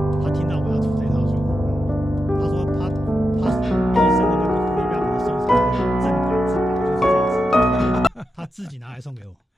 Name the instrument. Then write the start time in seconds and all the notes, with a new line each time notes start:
grand piano
Already playing: G1 D2 D4 G4 B4
0.26 D4
0.67 A3
1.09 G1
1.49 D2
1.89 D4
2.29 G4
2.68 D4
3.07 A3
3.46 B1
3.71 F#3
3.96 D#4 A#4 A#5
4.23 G#4
4.49 F#4
4.76 G#4
5.01 F#4
5.25 G#4
5.49 B1 B4 B5
5.79 F#3
6.03 C#4
6.30 A4
6.56 F#4
6.81 A4
7.02 F#4 C#5 C#6
7.32 A4
7.53 B1 D#5 D#6
7.82 F#3